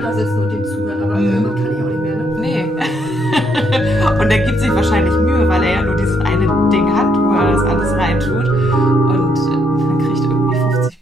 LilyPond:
<<
  \new Staff \with { instrumentName = "Pipe organ" } { \time 4/4 \key gis \minor \tempo 4 = 66 b'2. r8 dis''16 b'16 | cis''8. ais'16 <dis' gis' b'>4 ais'16 b'16 ais'16 fis'16 <cis' e' gis'>4 | <dis' g' ais'>16 b'16 cis''16 b'16 ais'16 gis'16 <cis' dis' g'>2 dis''16 b'16 | }
  \new Staff \with { instrumentName = "Pipe organ" } { \clef bass \time 4/4 \key gis \minor << { dis'2.~ dis'8 r8 | gis,,4 r4 gis,,4 r4 | g,,4 r2. | } \\ { gis,8 fis,8 gis,16 ais,16 b,16 cis16 dis8 e16 dis16 cis16 b,16 ais,16 gis,16 | gis,4 dis,4 gis,4 gis4 | g,4 b,4 dis4 b,4 | } >> }
>>